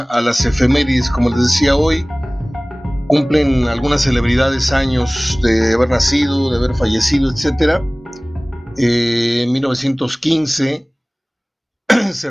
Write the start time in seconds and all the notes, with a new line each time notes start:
0.10 F5
0.38 C#2 F3 G#3 C#4 G#4, kick, high agogo, shaker
0.69 F3 G#3 C#4 D#4 G#5, cross-stick, high agogo, shaker
0.86 C#2, shaker
1.01 A#5, kick, low woodblock, shaker
1.17 cross-stick, high agogo
1.30 F2 F3 G#3 C#4 G4 G#5, cross-stick, shaker
1.39 G#4
1.48 high agogo, shaker
1.57 A#5
1.62 D#2 G#5, kick, shaker
1.79 kick, mid tom, high agogo
1.93 cross-stick, open hi-hat, shaker
2.09 C#2 F5, high agogo, shaker
2.23 kick, cross-stick, low woodblock, shaker
2.40 mid tom
2.54 B1 F5, high agogo, shaker
2.71 cross-stick, shaker
2.83 F3 G#3 C#4 G#4, kick, high agogo, shaker
3.14 F3 G#3 C#4 G#4 C#5, cross-stick, high agogo, shaker
3.32 C#2, shaker
3.46 kick, low woodblock, shaker
3.63 cross-stick, high agogo
3.75 G#1 E3 G#3 C#4 G#4 G#5, shaker
3.82 F3
3.94 high agogo, shaker
4.07 D#2, kick, shaker
4.24 kick, mid tom, high agogo
4.38 cross-stick, open hi-hat, shaker
4.54 C#2, high agogo, shaker
4.68 kick, cross-stick, low woodblock, shaker
4.85 C#2, mid tom
4.99 F#5, high agogo, shaker
5.16 C#2, cross-stick, shaker
5.28 D#2 D#3 A#3 C#4 F#4, kick, high agogo, shaker
5.59 D#3 A#3 C#4 F#4 G#5, cross-stick, high agogo, shaker
5.77 D#2, shaker
5.91 A#5, kick, low woodblock, shaker
6.08 cross-stick, high agogo
6.20 F#2 D#3 A#3 C#4 F4 G#5, cross-stick, shaker
6.29 F#4
6.39 high agogo, shaker
6.52 D#2, kick, shaker
6.69 kick, mid tom, high agogo
6.83 G#5, cross-stick, open hi-hat, shaker
6.99 C#2, high agogo, shaker
7.13 kick, cross-stick, low woodblock, shaker
7.30 mid tom
7.44 C#2 F#5, high agogo, shaker
7.61 cross-stick, shaker
7.73 D#3 A#3 C#4 F#4, kick, high agogo, shaker
8.04 D#3 A#3 C#4 F4, cross-stick, high agogo, shaker
8.13 F#4
8.21 D#2, shaker
8.35 kick, low woodblock, shaker
8.52 cross-stick, high agogo
8.65 A#1 D#3 A#3 C#4 F#4, cross-stick, mid tom, shaker
8.83 high agogo, shaker
9.59 F#4 A#4
9.75 F4 G#4
9.89 F#4
10.06 D#4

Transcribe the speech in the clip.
a las efemérides, como les decía hoy, cumplen algunas celebridades años de haber nacido, de haber fallecido, etc. Eh, en 1915 se